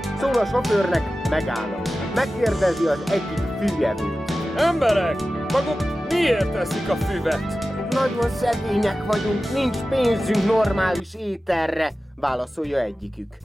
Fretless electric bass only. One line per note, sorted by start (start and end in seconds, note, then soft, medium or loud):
0.04 0.15 G1 loud
0.49 0.61 F#1 medium
0.94 1.17 G1 loud
1.25 1.48 A1 loud
1.85 2.08 F#1 medium
2.16 2.39 C#2 medium
2.47 2.69 D2 loud
2.77 3.00 D2 medium
3.37 3.60 B1 medium
3.67 3.90 C#2 medium
3.98 4.21 D2 medium
4.29 4.60 E2 medium
4.59 4.82 C#2 medium
4.89 5.12 D2 loud
5.20 5.43 D2 medium
5.80 6.03 D2 medium
6.11 6.33 C#2 medium
6.41 6.63 D2 medium
6.87 6.98 D2 medium
7.01 7.13 G1 medium
7.17 7.28 F#1 medium
7.33 7.55 G1 medium
7.62 7.85 G1 medium
8.22 8.45 F#1 medium
8.53 8.76 G1 medium
8.84 9.06 A1 medium
9.13 9.45 B1 medium
9.43 9.66 F#1 medium
9.74 9.97 G1 loud
10.04 10.27 G1 medium
10.65 10.87 G1 medium
10.95 11.00 F#1 medium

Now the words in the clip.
Szól a sofőrnek, megállnak. Megkérdezi az egyik fűjevőt. Emberek, maguk miért eszik a füvet? Nagyon szegények vagyunk, nincs pénzünk normális ételre, válaszolja egyikük.